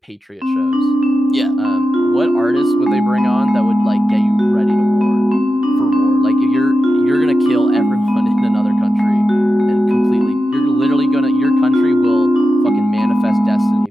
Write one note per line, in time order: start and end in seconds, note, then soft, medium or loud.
0.42 1.01 C4 medium
0.73 1.95 D4 medium
1.03 1.64 C4 medium
1.65 2.24 C4 medium
1.94 2.86 F4 medium
2.25 2.86 C4 medium
2.56 2.87 D4 medium
2.86 3.47 G#3 medium
3.18 4.40 B3 medium
3.48 4.08 G#3 medium
4.09 4.69 G#3 medium
4.39 5.31 F#4 medium
4.70 5.31 G#3 medium
5.01 5.32 B3 medium
5.32 5.91 C4 medium
5.63 6.85 D4 medium
5.92 6.53 C4 medium
6.54 7.14 C4 medium
6.84 7.76 F4 medium
7.15 7.76 C4 medium
7.46 7.76 D4 medium
7.76 8.37 G#3 medium
8.08 9.30 B3 medium
8.38 8.98 G#3 medium
9.00 9.59 G#3 medium
9.29 10.21 F#4 medium
9.60 10.21 G#3 medium
9.91 10.21 B3 medium
10.21 10.81 C4 medium
10.53 11.75 D4 medium
10.82 11.43 C4 medium
11.45 12.03 C4 medium
11.74 12.66 F4 medium
12.05 12.66 C4 medium
12.36 12.66 D4 medium
12.66 13.27 G#3 medium
12.98 13.86 B3 medium
13.28 13.86 G#3 medium